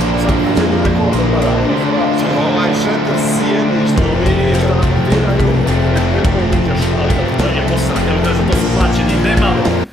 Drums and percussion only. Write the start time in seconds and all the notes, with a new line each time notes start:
0.01 ride
0.13 tambourine
0.28 kick, ride, tambourine
0.43 tambourine
0.57 snare, ride, tambourine
0.71 snare, tambourine
0.84 kick, ride, tambourine
1.00 tambourine
1.13 ride, tambourine
1.42 ride, tambourine
3.98 kick, ride, tambourine
4.12 tambourine
4.26 kick, ride, tambourine
4.54 ride, tambourine
4.68 tambourine
4.82 kick, ride, tambourine
4.96 tambourine
5.10 snare, ride, tambourine
5.25 snare, tambourine
5.39 kick, ride, tambourine
5.53 tambourine
5.67 ride, tambourine
5.82 tambourine
5.96 ride, tambourine
6.25 kick, ride, tambourine
6.39 tambourine
6.52 kick, ride, tambourine
6.82 ride, tambourine
6.96 tambourine
7.10 kick, ride, tambourine
7.25 tambourine
7.38 snare, ride, tambourine
7.53 tambourine
7.67 ride, tambourine
7.81 tambourine
7.96 ride, tambourine
8.11 tambourine
8.24 ride, tambourine
8.53 kick, crash, tambourine
8.67 tambourine
8.80 kick, ride, tambourine
9.09 ride, tambourine
9.23 tambourine
9.36 kick, ride, tambourine
9.51 tambourine
9.65 snare, ride, tambourine
9.79 snare, tambourine